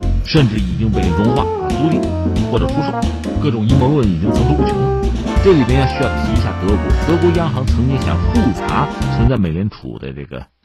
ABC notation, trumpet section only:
X:1
M:4/4
L:1/8
Q:"Swing" 1/4=180
K:Fphr
V:1 name="Trumpet section"
z8 | z8 | z8 | z6 z [CF=A=d]- |
[K:F] [CFAd] [Fcda] [EAcg] [DAcf]2 [CFAe] [CFAd]2 | [B,_E_G_d] [EBd_g]4 z2 [B,F=G=d]- | [B,FGd] [FBda] [FBdg] [DGBf]2 [FBdg] [DGBf]2 |]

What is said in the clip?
甚至已经被融化啊租赁或者出售，各种阴谋论已经层出不穷了。这里边要需要提一下德国，德国央行曾经想复查存在美联储的这个